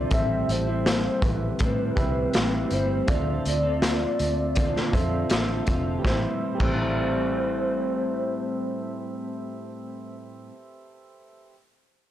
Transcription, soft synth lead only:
Already playing: D5
0.13 E5
0.51 C5
1.24 B4
2.73 C5
3.08 D5
6.04 C5
6.60 C5

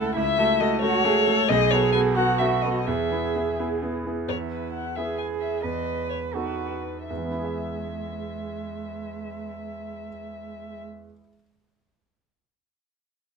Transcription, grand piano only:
Already playing: C#2 A3 E4 A4
0.16 C#2
0.38 A3 F#4 A4
0.60 A3 F#4 A4
0.82 A3 F#4 A4
1.04 A3 F#4 A4
1.27 A3 F#4 A4
1.50 B1
1.72 B3 F#4 A4
1.94 B3 F#4 A4
2.17 B3 F#4 A4
2.40 B3 F#4 A4
2.64 B3 F#4 A4
2.88 E2
3.11 B3 E4 G#4
3.35 B3 E4 G#4
3.59 B3 E4 G#4
3.82 B3 E4 G#4
4.06 B3 E4 G#4
4.28 E2
4.97 B3 E4 G#4
5.64 E2
6.35 B3 D#4 A4
7.10 E2
7.17 E3
7.24 B3
7.31 E4
7.38 G#4
7.45 E5

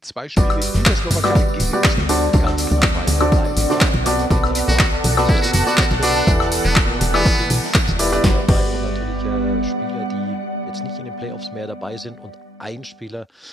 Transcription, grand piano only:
0.37 G3 F#4 G4 B4 D5
1.24 G3 F#4 G4 B4 D5
1.73 G3 F#4 G4 B4 D5
2.09 D3 F#4 A4 C5 D5
2.34 D3 F#4 A4 C5 D5
3.21 D3 F#4 A4 C5 D5
3.70 D3 F#4 A4 C5 D5
4.06 B3 F#4 A4 B4 D5
4.31 B3 F#4 A4 B4 D5
5.17 B3 F#4 A4 B4 D5
5.67 B3 F#4 A4 B4 D5
6.03 F#4 A4 B4 D5
6.27 E3 E4 G4 B4 D5
7.14 E3 E4 G4 B4 D5
7.99 E4 G4 B4 D5
8.12 E4 G4 B4 D5
8.24 F#4 G4
8.49 F#4 G4 B4 D5

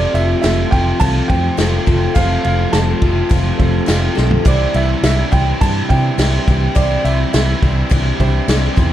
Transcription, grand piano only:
Already playing: D5
0.14 E5
0.41 E5
0.71 G5
1.00 A5
1.28 G5
2.14 F5
2.43 F5
2.72 A5
4.47 D5
4.76 E5
5.04 E5
5.32 G5
5.61 A5
5.89 G5
6.75 D5
7.04 E5
7.33 E5

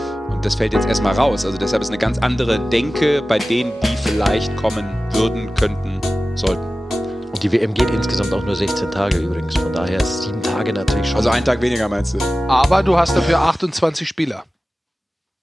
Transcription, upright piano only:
Already playing: C#4 F4 G#4 A#4 B4 C#5
0.74 G#2 D#3 B3 F#4 G#4
1.61 B3 F#4 G#4
2.49 B3 F#4 G#4
2.93 B3 F#4 G#4
3.38 B4
3.60 C#5
3.82 D#5
4.04 B4
4.25 C#3 A#3 E4 F#4
5.13 A#3 E4 F#4
6.02 A#3 E4 F#4
6.46 A#3 E4 G#4
6.90 A#3 E4 F#4
7.78 B2 F#3 B3 D#4 A#4
8.67 B3 D#4 A#4
9.55 B3 D#4 A#4
9.99 B3 D#4 F#4
10.43 B3 D#4 F#4
10.88 C#3 G#3 C#4 F4 B4
12.20 C#4 F4 A#4
13.08 C#4 F4 A#4

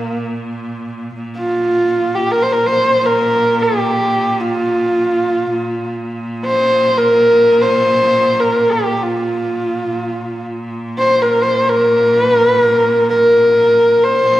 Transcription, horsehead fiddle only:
Already playing: A#3
1.38 F4
2.15 G4
2.31 A#4
2.42 C5
2.52 A#4
2.67 C5
3.06 A#4
3.62 G4
4.41 F4
6.46 C5
6.97 A#4
7.61 C5
8.40 A#4
8.71 G4
9.03 F4
10.98 C5
11.22 A#4
11.42 C5
11.69 A#4
12.20 B4
12.34 A#4
12.49 B4
12.62 A#4
13.10 A#4
14.04 C5

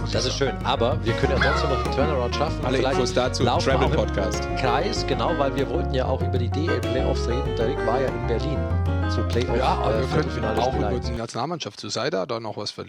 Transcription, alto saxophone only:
3.88 C#4
4.03 D#4
4.34 F4
4.65 G#4
4.80 F#4
4.96 F4
5.28 D#4
5.44 C#4
6.67 D#4
6.84 E4
7.14 G#4
7.30 B4
7.47 A4
7.78 G4
7.94 G4
8.08 F4
8.40 E4
8.87 C#4
9.02 D#4
9.27 E4
9.34 F4
9.65 G#4
9.97 F4
10.27 D#4
10.43 C4

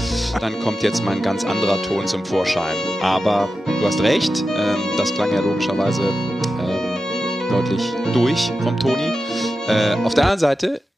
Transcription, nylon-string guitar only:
0.00 A#3 C#4 F4
0.09 A#3 C#4 F4 A#4
0.53 A#3 C#4 F4 A#4
0.80 A#3 C#4 F4 A#4
0.92 A#2 F3 A#3 C#4 F4 A#4
1.07 A#3 C#4 F4 A#4
1.18 A#3 C#4 F4 A#4
1.35 A#3 C#4 F4 A#4
1.46 F#3 C#4 F#4 A#4
1.90 C#4 F#4 A#4
2.00 F#3 C#4 F#4 A#4
2.28 F#3 C#4 F#4 A#4
2.44 C#4 F#4 A#4
2.72 C#4 F#4 A#4
2.83 F#3 C#4 F#4 A#4
3.11 F#3 C#4 F#4 A#4
3.38 F#3 C#4 F#4 A#4
3.55 C#4 F#4 A#4
3.66 G#2 D#3 F#3 B3 D#4 B4
4.09 F#3 B3 D#4 B4
4.20 G#2 D#3 F#3 B3 D#4 B4
4.47 F#3 B3 D#4 B4
4.63 F#3 B3 D#4 B4
4.91 F#3 B3 D#4 B4
5.01 F#3 B3 D#4 B4
5.29 G#2 D#3 F#3 B3 D#4 B4
5.56 F#3 B3 D#4 B4
5.73 F#3 B3 D#4 B4
5.84 B2 D#3 F#3 B3 F#4 A#4
6.28 F#3 B3 F#4 A#4
6.39 B2 D#3 F#3 B3 F#4 A#4
6.66 F#3 B3 F#4 A#4
6.83 F#3 B3 F#4 A#4
7.10 F#3 B3 F#4 A#4
7.21 F#3 B3 F#4 A#4
7.49 B2 D#3 F#3 B3 F#4 A#4
7.76 A#3 C#4 F4 A#4
7.93 A#3 C#4 F4 A#4
8.04 A#2 F3 A#3 C#4 F4 A#4
8.48 A#3 C#4 F4 A#4
8.59 A#2 F3 A#3 C#4 F4 A#4
8.86 A#3 C#4 F4 A#4
9.02 A#3 C#4 F4 A#4
9.29 A#3 C#4 F4 A#4
9.40 A#3 C#4 F4 A#4
9.68 A#2 F3 A#3 C#4 F4 A#4
9.95 A#3 C#4 F4 A#4
10.11 A#3 C#4 F4 A#4
10.22 F#3 C#4 F#4 A#4

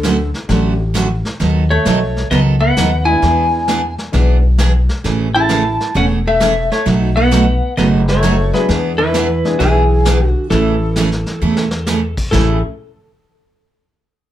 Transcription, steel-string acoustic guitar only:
0.03 D3 F#3 A3 C#4 F#4
0.49 D3 F#3 A3 C#4 F#4
0.94 D3 F#3 A3 C#4 F#4
1.40 D#3 F#3 B3 D#4 A4
1.86 D#3 F#3 B3 D#4 A4
2.32 D#3 F#3 B3 D#4 A4
2.77 D#3 F#3 B3 D#4 A4
3.22 E3 B3 D4 G#4
3.68 E3 B3 D4 G#4
4.13 E3 B3 D4 G#4
4.59 E3 B3 D4 G#4
5.04 C#3 E3 A3 C#4 G#4
5.49 C#3 E3 A3 C#4 G#4
5.94 C#3 E3 A3 C#4 G#4
6.41 C#3 E3 A3 C#4 G#4
6.86 B2 F#3 A3 D#4 F#4
7.31 B2 F#3 A3 D#4 F#4
7.77 B2 F#3 A3 D#4 F#4
8.23 B2 F#3 A3 D#4 F#4
8.69 E3 B3 D4 G#4
9.14 E3 B3 D4 G#4
9.60 E3 B3 D4 G#4
10.06 E3 B3 D4 G#4
10.52 C#3 E3 A3 C#4 G#4
10.97 C#3 E3 A3 C#4 G#4
11.42 C#3 E3 A3 C#4 G#4
11.87 C#3 E3 A3 C#4 G#4
12.33 A2 C#3 E3 A3 C#4 G#4

